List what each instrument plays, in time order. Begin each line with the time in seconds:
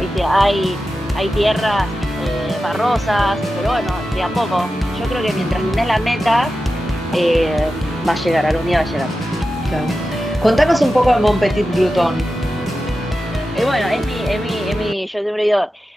Already playing: picked electric bass E2, overdriven electric guitar A2 E3
0.17 picked electric bass E2, overdriven electric guitar A2 E3, kick, open hi-hat
0.41 picked electric bass E2, overdriven electric guitar A2 E3, kick, open hi-hat
0.63 picked electric bass C#2, overdriven electric guitar A2 F#3, snare, open hi-hat
0.87 picked electric bass C#2, overdriven electric guitar A2 E3, open hi-hat
1.09 picked electric bass C#2, overdriven electric guitar A2 E3, kick, open hi-hat
1.33 picked electric bass C#2, overdriven electric guitar A2 E3, kick, open hi-hat
1.56 picked electric bass A1, overdriven electric guitar A2 F#3, snare, open hi-hat
1.79 picked electric bass A1, overdriven electric guitar A2 E3, kick, open hi-hat
2.03 picked electric bass D2, overdriven electric guitar D3 A3, electric slide guitar E5, kick, open hi-hat
2.26 picked electric bass D2, overdriven electric guitar D3 A3, electric slide guitar D#5, kick, open hi-hat
2.49 picked electric bass G2, overdriven electric guitar D3 B3, electric slide guitar D5, snare, open hi-hat
2.73 picked electric bass G2, overdriven electric guitar D3 A3, electric slide guitar A4, open hi-hat
2.95 picked electric bass A2, overdriven electric guitar D3 A3, electric slide guitar C5, kick, open hi-hat
3.19 picked electric bass A2, overdriven electric guitar D3 A3, electric slide guitar D5, kick, open hi-hat
3.42 picked electric bass A2, overdriven electric guitar D3 B3, snare, open hi-hat
3.65 picked electric bass A2, overdriven electric guitar D3 A3, electric slide guitar E5, kick, open hi-hat
3.89 picked electric bass A2, overdriven electric guitar D3 A3, kick, open hi-hat
4.12 picked electric bass A2, overdriven electric guitar D3 A3, kick, open hi-hat
4.34 picked electric bass F#2, overdriven electric guitar D3 B3, snare, open hi-hat
4.56 picked electric bass F#2, overdriven electric guitar D3 A3, electric slide guitar D5, open hi-hat
4.81 picked electric bass F#2, overdriven electric guitar D3 A3, kick, open hi-hat
5.05 picked electric bass F#2, overdriven electric guitar D3 A3, kick, open hi-hat
5.27 picked electric bass D2, overdriven electric guitar D3 B3, snare, open hi-hat
5.50 picked electric bass B1, overdriven electric guitar D3 A3, kick, open hi-hat
5.74 picked electric bass A1, overdriven electric guitar A2 E3, kick, open hi-hat
5.96 picked electric bass A1, overdriven electric guitar A2 E3, kick, open hi-hat
6.20 picked electric bass D2, overdriven electric guitar A2 F#3, snare, open hi-hat
6.42 picked electric bass D2, overdriven electric guitar A2 E3, open hi-hat
6.66 picked electric bass E2, overdriven electric guitar A2 E3, kick, open hi-hat
6.89 picked electric bass E2, overdriven electric guitar A2 E3, kick, open hi-hat
7.11 picked electric bass E2, overdriven electric guitar A2 F#3, snare, open hi-hat
7.35 picked electric bass E2, overdriven electric guitar A2 E3, kick, open hi-hat
7.58 picked electric bass E2, overdriven electric guitar A2 E3, kick, open hi-hat
7.81 picked electric bass E2, overdriven electric guitar A2 E3, kick, open hi-hat
8.04 picked electric bass C#2, overdriven electric guitar A2 F#3, snare, open hi-hat
8.26 picked electric bass C#2, overdriven electric guitar A2 E3, open hi-hat
8.50 picked electric bass C#2, overdriven electric guitar A2 E3, kick, open hi-hat
8.73 picked electric bass C#2, overdriven electric guitar A2 E3, kick, open hi-hat
8.95 picked electric bass A1, overdriven electric guitar A2 F#3, snare
9.09 snare
9.20 picked electric bass A1, overdriven electric guitar A2 E3, snare
9.32 snare
9.42 picked electric bass E1, overdriven electric guitar E2 B2, electric slide guitar G#5, kick, open hi-hat
9.63 picked electric bass E1, overdriven electric guitar E2 B2, electric slide guitar G5, kick, open hi-hat
9.87 picked electric bass A1, overdriven electric guitar E2 C#3, electric slide guitar E5, snare, open hi-hat
10.12 picked electric bass A1, overdriven electric guitar E2 B2, electric slide guitar D5, open hi-hat
10.34 picked electric bass B1, overdriven electric guitar E2 B2, kick, open hi-hat
10.58 picked electric bass B1, overdriven electric guitar E2 B2, kick, open hi-hat
10.81 picked electric bass B1, overdriven electric guitar E2 C#3, snare, open hi-hat
11.03 picked electric bass B1, overdriven electric guitar E2 B2, electric slide guitar D5, kick, open hi-hat
11.26 picked electric bass B1, overdriven electric guitar E2 B2, electric slide guitar E5, kick, open hi-hat
11.49 picked electric bass B1, overdriven electric guitar E2 B2, electric slide guitar D#5, kick, open hi-hat
11.72 picked electric bass G#1, overdriven electric guitar E2 C#3, electric slide guitar D5, snare, open hi-hat
11.96 picked electric bass G#1, overdriven electric guitar E2 B2, electric slide guitar B4, open hi-hat
12.19 picked electric bass G#1, overdriven electric guitar E2 B2, kick, open hi-hat
12.43 picked electric bass G#1, overdriven electric guitar E2 B2, kick, open hi-hat
12.65 picked electric bass E1, overdriven electric guitar E2 C#3, snare, open hi-hat
12.88 picked electric bass B1, overdriven electric guitar E2 B2, electric slide guitar B4, kick, open hi-hat
13.11 picked electric bass A1, overdriven electric guitar A2 E3, electric slide guitar E5, kick, open hi-hat
13.33 picked electric bass A1, overdriven electric guitar A2 E3, electric slide guitar D#5, kick, open hi-hat
13.57 picked electric bass D2, overdriven electric guitar A2 F#3, electric slide guitar C#5, snare, open hi-hat
13.80 picked electric bass D2, overdriven electric guitar A2 E3, electric slide guitar A4, open hi-hat
14.03 picked electric bass E2, overdriven electric guitar A2 E3, kick, open hi-hat
14.26 picked electric bass E2, overdriven electric guitar A2 E3, kick, open hi-hat
14.49 picked electric bass E2, overdriven electric guitar A2 F#3, snare, open hi-hat
14.71 picked electric bass E2, overdriven electric guitar A2 E3, kick, open hi-hat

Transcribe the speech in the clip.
viste, hay, hay tierras eh, barrosas, pero bueno, de a poco. Yo creo que mientras Ujú. tenés la meta, eh, va a llegar, algún día va a llegar. Claro. Contanos un poco de Mon Petit Glutón. Y bueno, es mi, es mi, es mi, yo siempre digo,